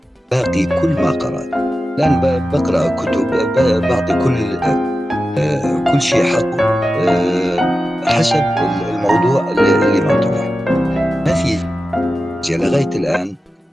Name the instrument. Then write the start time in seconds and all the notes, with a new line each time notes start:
grand piano
0.44 F2 C5
0.71 C#5
0.97 G#3 C4 F4 D#5
1.53 G#3 C4 F4 F5
2.03 F2 G5
2.56 A#3 C4 E4
2.82 E5
3.07 A#3 C4 E4 C5
3.32 A#4
3.57 F2 C5
3.83 D#5
4.10 G#3 C4 F4 F5
4.62 G#3 C4 F4 G5
5.10 G#2 G#5
5.63 F3 C4 F4
5.86 F5
6.12 F3 C4 F4 C#5
6.33 C5
6.59 A2 C#5
6.82 D#5
7.07 F3 C4 D#4 F5
7.58 F3 C4 D#4 F#5
8.07 A#2 F5
8.31 G5
8.57 F3 C#4 F4 G#5
9.09 F3 C#4 F4 A#5
9.57 G#2 G#3 C4 F4 A#4
9.82 C5
10.09 A#2 F#3 A#3 C#4 C#5
10.67 C2 E3 G3 C4 C5
10.96 E5
11.27 F2 E5
11.93 F3 G#3 C4 F5
12.59 F3 G#3 C4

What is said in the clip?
باقي كل ما قرأت. لأن بقرأ كتب بعطي كل كل شيء حقه حسب الموضوع اللي مطروح. ما في لغاية الآن